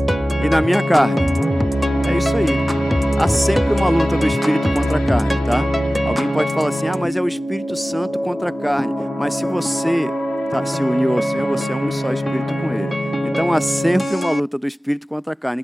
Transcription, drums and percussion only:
0.08 kick, closed hi-hat
0.30 closed hi-hat
0.73 closed hi-hat
0.95 clap, closed hi-hat
1.17 kick
1.28 closed hi-hat
1.35 closed hi-hat
1.42 closed hi-hat
1.60 kick
1.72 closed hi-hat
1.82 closed hi-hat
2.04 closed hi-hat
2.47 closed hi-hat
2.69 clap, closed hi-hat
2.91 kick
3.02 closed hi-hat
3.13 closed hi-hat
3.20 kick, closed hi-hat
3.27 closed hi-hat
3.46 closed hi-hat
3.56 kick, closed hi-hat
3.78 closed hi-hat
4.21 closed hi-hat
4.43 clap, closed hi-hat
4.65 kick
4.76 closed hi-hat
4.83 closed hi-hat
4.90 closed hi-hat
5.08 kick
5.20 closed hi-hat
5.30 closed hi-hat
5.52 closed hi-hat
5.95 cross-stick, closed hi-hat
6.17 clap, closed hi-hat
6.50 closed hi-hat
6.61 closed hi-hat
6.93 closed hi-hat
14.00 closed hi-hat, crash
14.21 closed hi-hat

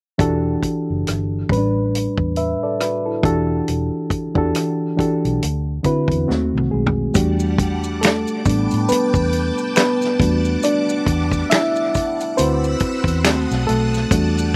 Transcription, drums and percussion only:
0.19 kick, closed hi-hat
0.63 kick, closed hi-hat
1.07 cross-stick, closed hi-hat
1.49 kick, closed hi-hat
1.95 closed hi-hat
2.18 kick
2.36 closed hi-hat
2.81 cross-stick, closed hi-hat
3.23 kick, closed hi-hat
3.68 closed hi-hat
4.10 kick, closed hi-hat
4.35 kick
4.55 cross-stick, closed hi-hat
4.99 kick, closed hi-hat
5.25 closed hi-hat
5.43 closed hi-hat
5.84 kick, closed hi-hat
6.08 kick, closed hi-hat
6.30 snare
6.57 mid tom
6.87 floor tom
7.14 kick, closed hi-hat, maracas
7.40 maracas
7.58 kick, closed hi-hat
7.84 maracas
8.03 finger snap, closed hi-hat, maracas
8.05 finger snap, snare
8.27 maracas
8.45 kick, closed hi-hat, maracas
8.71 closed hi-hat, maracas
8.89 closed hi-hat, maracas
9.14 kick, maracas
9.33 closed hi-hat
9.58 maracas
9.76 finger snap, snare, closed hi-hat, maracas
10.02 snare, maracas
10.20 kick, closed hi-hat
10.45 maracas
10.63 closed hi-hat, maracas
10.89 maracas
11.06 kick, closed hi-hat
11.31 kick, maracas
11.51 finger snap, snare, closed hi-hat, maracas
11.76 maracas
11.95 kick, closed hi-hat, maracas
12.20 closed hi-hat, maracas
12.38 closed hi-hat, maracas
12.64 maracas
12.80 kick, closed hi-hat
13.04 kick, closed hi-hat, maracas
13.25 finger snap, snare, closed hi-hat, maracas
13.51 snare, maracas
13.69 closed hi-hat
13.94 snare, maracas
14.11 kick, closed hi-hat, maracas
14.38 maracas

